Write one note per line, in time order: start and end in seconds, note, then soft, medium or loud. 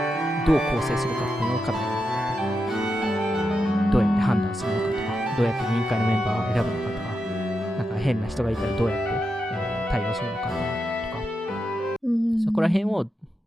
0.00 0.12 D3 soft
0.00 0.14 D3 medium
0.00 0.72 B3 soft
0.00 0.73 D4 soft
0.00 0.74 F#4 medium
0.00 0.74 G4 soft
0.00 0.46 G5 medium
0.15 0.48 E3 medium
0.15 0.44 E3 soft
0.46 0.78 D3 medium
0.46 0.75 D3 soft
0.46 0.77 D6 medium
0.76 1.09 C3 medium
0.76 1.07 C3 soft
0.76 1.70 E4 soft
0.76 2.70 E4 medium
0.76 1.70 G4 soft
0.76 1.44 C6 medium
1.10 1.41 B2 medium
1.10 1.39 B2 soft
1.42 1.75 G2 medium
1.42 1.71 G2 soft
1.42 1.75 B5 medium
1.70 2.05 A2 medium
1.70 2.03 A2 soft
1.70 2.65 C4 soft
1.70 2.65 E4 soft
1.70 2.66 F#4 soft
1.70 2.39 A5 medium
2.05 2.37 B2 medium
2.05 2.35 B2 soft
2.37 2.69 G2 medium
2.37 2.67 G2 soft
2.37 2.69 G5 medium
2.66 3.01 A2 medium
2.66 4.55 B3 soft
2.66 4.56 D#4 soft
2.66 4.57 F#4 soft
2.66 3.67 A4 medium
2.66 3.03 F#5 medium
2.70 2.99 A2 soft
3.02 3.33 G2 medium
3.02 3.30 G2 soft
3.02 3.18 A5 medium
3.19 3.34 G5 medium
3.34 3.65 E2 medium
3.34 3.63 E2 soft
3.34 3.41 F#5 medium
3.51 3.66 D#5 medium
3.65 3.97 F#2 soft
3.65 3.95 F#2 soft
3.65 4.60 F#4 medium
3.97 4.28 E2 soft
3.97 4.27 E2 soft
4.29 4.60 F#2 medium
4.29 4.58 F#2 soft
4.57 4.92 G2 medium
4.57 5.53 B3 soft
4.57 5.54 E4 soft
4.57 5.55 G4 soft
4.57 5.60 G4 medium
4.62 4.90 G2 soft
4.62 4.91 E5 medium
4.93 5.25 A2 soft
4.93 5.23 A2 soft
4.93 5.09 F#5 medium
5.11 5.28 G5 medium
5.25 5.57 C3 soft
5.25 5.55 C3 soft
5.25 5.42 A5 medium
5.43 5.61 G5 medium
5.54 5.91 B2 soft
5.54 6.52 B3 soft
5.54 6.54 D#4 soft
5.54 6.55 A4 soft
5.59 5.88 B2 soft
5.59 6.57 F#4 medium
5.59 6.28 F#5 medium
5.91 6.24 G2 soft
5.91 6.21 G2 soft
6.25 6.55 F#2 soft
6.25 6.57 F#2 soft
6.25 6.60 D#5 medium
6.53 7.20 B3 soft
6.53 8.52 E4 soft
6.53 8.53 G4 soft
6.58 6.88 E2 soft
6.58 6.91 E2 soft
6.58 8.05 G4 soft
6.58 8.25 E5 medium
6.91 7.24 G2 soft
6.91 7.22 G2 soft
7.25 7.60 F#2 soft
7.25 7.55 F#2 soft
7.58 7.91 G2 soft
7.58 7.88 G2 soft
7.91 8.26 F#2 soft
7.91 8.21 F#2 soft
8.24 8.57 D2 soft
8.24 8.55 D2 soft
8.53 9.50 B3 soft
8.53 9.50 D4 soft
8.53 10.47 G4 soft
8.57 9.51 G2 medium
8.57 9.51 G2 soft
8.57 9.57 G4 medium
8.57 8.88 D5 medium
8.89 9.08 E5 medium
9.06 9.23 F#5 medium
9.22 9.41 G5 medium
9.39 9.54 F#5 medium
9.55 10.48 F#2 soft
9.55 10.51 B4 medium
9.55 9.88 E5 medium
9.87 10.03 F#5 medium
10.04 10.18 E5 medium
10.19 10.25 D5 medium
10.35 10.51 F#5 medium
10.47 11.96 B3 soft
10.47 11.96 E4 soft
10.47 11.96 G4 soft
10.51 11.44 E2 soft
10.51 11.44 E2 medium
10.51 11.47 A4 medium
10.51 11.15 E5 medium
11.15 11.50 A4 medium
11.48 11.96 G2 medium
11.48 11.96 G2 soft
11.48 11.96 G4 medium
11.48 11.80 B4 medium
11.80 11.96 C5 medium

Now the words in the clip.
どう構成するかっていうのが課題になっていて、どうやって判断するのかとか、どうやって委員会のメンバーを選ぶのかとか、なんか変な人がいたらどうやって、えー対応するのかとか、そこら辺を、